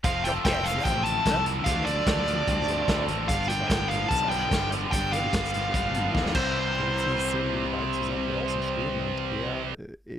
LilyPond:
<<
  \new Staff \with { instrumentName = "Lead electric guitar" } { \time 4/4 \key c \major \tempo 4 = 148 f''8 g''8 g''8 f''8 g''8 a''4 r8 | f''8 d''2. r8 | f''8 g''8 g''8 f''8 a''8 g''4 r8 | g''8 f''2. c''8~ |
c''1~ | c''1 | }
  \new Staff \with { instrumentName = "Overdriven electric guitar" } { \time 4/4 \key c \major f8 a'8 e'8 f8 c'8 e'8 a'8 e'8 | d8 a'8 d'8 f8 c'8 d'8 a'8 d'8 | g,8 g'8 b8 f8 g8 b8 g'8 b8 | g,8 g'8 b8 f8 g8 b8 g'8 <c e g c' e'>8~ |
<c e g c' e'>1~ | <c e g c' e'>1 | }
  \new Staff \with { instrumentName = "Distorted electric guitar" } { \clef bass \time 4/4 \key c \major <f, c f a c'>1 | <d f a d'>1 | <g, d g b d'>1 | <g, d g b d'>2.~ <g, d g b d'>8 <c g c' e'>8~ |
<c g c' e'>1~ | <c g c' e'>1 | }
  \new Staff \with { instrumentName = "Picked electric bass" } { \clef bass \time 4/4 \key c \major f,,4 f,,4 a,,4 c,4 | d,4 d,4 d,4 d,8 a,,8 | g,,4 g,,4 b,,4 g,,4 | g,,4 g,,4 g,,4 e,8 c,8~ |
c,1~ | c,1 | }
  \new DrumStaff \with { instrumentName = "Drums" } \drummode { \time 4/4 <hh bd>8 hh8 <hh bd sn>8 hh8 <hh bd>8 hh8 <hh bd sn>8 hh8 | <hh bd>8 hh8 <hh bd sn>8 hh8 <hh bd>8 hh8 <hh bd sn>8 hh8 | <hh bd>8 hh8 <hh bd sn>8 hh8 <hh bd>8 hh8 <hh bd sn>8 hh8 | <hh bd>8 hh8 <hh bd sn>8 hh8 <hh bd>8 hh8 <bd sn>16 sn16 <cymc bd>8 |
r4 r4 r4 r4 | r4 r4 r4 r4 | }
>>